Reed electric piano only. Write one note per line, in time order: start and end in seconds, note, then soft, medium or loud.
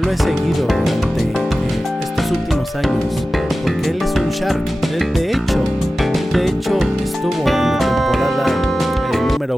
0.19 0.66 E3 medium
0.19 0.66 A3 medium
0.19 0.66 D4 medium
0.19 0.66 G4 medium
0.19 0.66 A4 medium
0.69 1.30 E3 medium
0.69 1.31 A3 medium
0.69 1.31 D4 medium
0.69 1.31 G4 medium
0.69 1.31 C5 loud
1.34 2.57 E3 medium
1.34 2.57 A3 medium
1.34 2.57 D4 medium
1.34 2.57 G4 medium
1.34 2.58 C5 medium
1.85 2.16 G5 medium
2.19 2.49 F5 medium
2.52 2.82 D5 medium
2.84 3.30 E3 medium
2.84 3.30 A3 medium
2.84 3.30 D4 medium
2.84 3.30 G4 medium
2.84 3.31 C5 medium
3.33 3.95 E3 medium
3.33 3.95 A3 medium
3.33 3.95 D4 medium
3.33 3.95 G4 medium
3.33 3.95 C5 medium
4.00 5.23 E3 medium
4.00 5.22 A3 medium
4.00 5.23 D4 medium
4.00 5.23 G4 medium
4.00 5.23 D5 medium
5.49 5.95 E3 medium
5.49 5.95 A3 medium
5.49 5.95 D4 medium
5.49 5.95 G4 medium
5.49 5.95 C5 medium
5.99 6.60 E3 medium
5.99 6.60 A3 medium
5.99 6.60 D4 medium
5.99 6.60 G4 medium
5.99 6.60 A4 medium
6.65 7.87 E3 medium
6.65 7.87 A3 medium
6.65 7.88 D4 medium
6.65 7.87 G4 medium
6.65 7.88 A4 medium
7.14 7.45 A5 medium
7.48 7.78 G5 medium
7.80 8.11 E5 medium
8.13 8.44 E3 medium
8.13 8.44 A3 medium
8.13 8.44 D4 medium
8.13 8.44 G4 medium
8.13 8.44 B4 medium
8.46 9.08 E3 medium
8.46 9.08 A3 medium
8.46 9.08 D4 medium
8.46 9.08 G4 medium
8.46 9.08 B4 medium
9.13 9.37 E3 medium
9.13 9.37 A3 medium
9.13 9.37 D4 medium
9.13 9.37 G4 medium
9.13 9.37 C5 medium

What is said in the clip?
lo he seguido durante eh, estos últimos años, porque él es un Shark. Él de hecho, él de hecho estuvo en la temporada eh, número